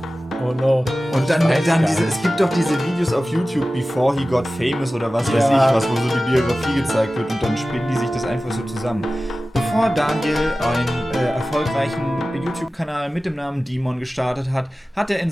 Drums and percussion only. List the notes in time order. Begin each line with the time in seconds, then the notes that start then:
0.03 darbuka tek
0.31 darbuka tek
0.59 darbuka tek
0.87 darbuka dum
1.14 darbuka tek
1.42 darbuka tek
1.70 darbuka tek
1.98 darbuka tek, darbuka dum
2.25 darbuka tek
2.53 darbuka tek
2.80 darbuka tek
3.08 darbuka dum
3.35 darbuka tek
3.62 darbuka tek
3.89 darbuka tek
4.04 darbuka tek
4.17 darbuka tek
4.32 darbuka tek
4.45 darbuka tek
4.72 darbuka tek
5.00 darbuka tek
5.27 darbuka dum
5.54 darbuka tek
5.81 darbuka tek
6.09 darbuka tek
6.36 darbuka tek
6.63 darbuka tek
6.77 darbuka tek
6.90 darbuka tek
7.16 darbuka tek
7.43 darbuka dum
7.70 darbuka tek
7.96 darbuka tek
8.23 darbuka tek
8.50 darbuka tek
8.76 darbuka tek
8.91 darbuka tek
9.03 darbuka tek
9.30 darbuka tek
9.56 darbuka dum
9.82 darbuka tek
10.09 darbuka tek
10.35 darbuka tek
10.61 darbuka tek
10.88 darbuka tek
11.01 darbuka tek
11.14 darbuka tek
11.40 darbuka tek
11.66 darbuka dum
11.80 darbuka tek
11.93 darbuka tek
12.07 darbuka tek
12.21 darbuka tek
12.33 darbuka tek
12.46 darbuka tek
12.59 darbuka tek